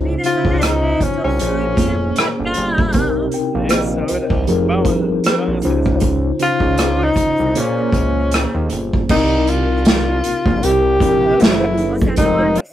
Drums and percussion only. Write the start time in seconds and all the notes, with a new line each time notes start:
0.24 closed hi-hat
0.45 kick
0.61 cross-stick, closed hi-hat
1.01 kick, closed hi-hat
1.39 closed hi-hat
1.77 kick, closed hi-hat
2.16 cross-stick, closed hi-hat
2.54 closed hi-hat
2.78 kick
2.93 kick, closed hi-hat
3.31 closed hi-hat
3.69 cross-stick, closed hi-hat
4.08 closed hi-hat
4.30 kick
4.47 closed hi-hat
4.85 kick, closed hi-hat
5.24 cross-stick, closed hi-hat
5.62 closed hi-hat
5.86 kick
6.00 kick, closed hi-hat
6.39 closed hi-hat
6.60 kick
6.78 cross-stick, closed hi-hat
7.16 kick, closed hi-hat
7.55 closed hi-hat
7.92 kick, closed hi-hat
8.31 cross-stick, closed hi-hat
8.70 closed hi-hat
8.93 kick
9.09 kick, crash
9.47 closed hi-hat
9.85 snare, closed hi-hat
10.24 closed hi-hat
10.46 kick
10.63 closed hi-hat
11.00 kick, closed hi-hat
11.40 snare, closed hi-hat
11.78 closed hi-hat
12.02 kick
12.16 kick, closed hi-hat
12.55 closed hi-hat